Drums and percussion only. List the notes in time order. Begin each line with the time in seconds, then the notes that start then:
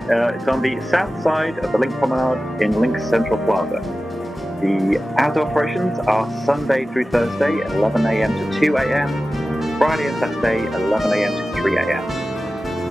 0.38 snare
0.52 concert bass drum, snare
0.79 snare
0.93 snare
1.06 concert bass drum
1.34 snare
1.62 concert bass drum, snare
1.89 snare
2.04 snare
2.17 concert bass drum, snare
2.58 snare
2.71 concert bass drum, snare, crash
2.99 snare
3.13 snare
3.27 concert bass drum
3.54 snare
3.82 concert bass drum, snare
4.09 snare
4.23 snare
4.37 concert bass drum, snare
4.78 snare
4.92 concert bass drum, snare
5.20 snare
5.33 snare
5.48 concert bass drum
5.75 snare
6.02 concert bass drum, snare
6.58 concert bass drum, snare
7.13 concert bass drum, snare, crash
7.40 snare
7.68 concert bass drum, snare
7.96 snare
8.23 concert bass drum, snare
8.37 snare
8.51 snare
8.78 concert bass drum, snare
9.06 snare
9.33 concert bass drum, snare
9.60 snare
9.88 concert bass drum, snare
10.16 snare
10.43 concert bass drum, snare
10.57 snare
10.71 snare
10.99 concert bass drum, snare
11.26 snare
11.54 concert bass drum, snare, crash
11.81 snare
12.09 concert bass drum, snare
12.37 snare
12.64 concert bass drum, snare
12.77 snare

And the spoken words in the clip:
uh, it's on the south side of the Linq Promenade in Linq Central Plaza. The of operations are Sunday through Thursday, 11 a.m. to 2 a.m., Friday and Saturday, 11 a.m. to 3 a.m.